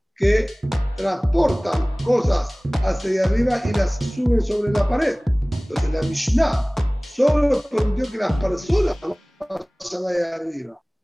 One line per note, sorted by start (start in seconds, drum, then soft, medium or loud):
0.23 kick loud
0.48 open hi-hat loud
0.63 high conga medium
0.73 kick loud
0.73 clap loud
0.98 open hi-hat loud
1.23 kick loud
1.39 high conga medium
1.49 open hi-hat loud
1.49 low conga medium
1.74 kick loud
1.74 clap loud
1.99 open hi-hat loud
1.99 high conga medium
2.24 kick loud
2.49 open hi-hat loud
2.65 high conga medium
2.74 kick loud
2.74 clap loud
3.00 open hi-hat loud
3.25 kick loud
3.25 clap medium
3.40 high conga medium
3.50 open hi-hat loud
3.65 low conga medium
3.75 kick loud
3.75 clap loud
4.01 open hi-hat loud
4.01 high conga loud
4.26 kick loud
4.51 open hi-hat loud
4.67 high conga medium
4.76 kick loud
4.76 clap loud
5.02 open hi-hat loud
5.27 kick loud
5.42 high conga medium
5.52 open hi-hat loud
5.52 low conga medium
5.77 kick loud
5.77 clap loud
6.02 open hi-hat loud
6.02 high conga medium
6.28 kick loud
6.53 kick medium
6.53 open hi-hat loud
6.78 kick loud
6.78 clap loud
7.03 open hi-hat loud
7.28 kick loud
7.28 clap medium
7.54 open hi-hat loud
7.79 kick loud
7.79 clap loud
8.04 open hi-hat loud
8.29 kick loud
8.29 snare medium
8.70 kick loud
8.70 crash medium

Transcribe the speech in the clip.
que transportan cosas hacia arriba y las suben sobre la pared. Entonces la Mishnah solo permitió que las personas vayan ahí arriba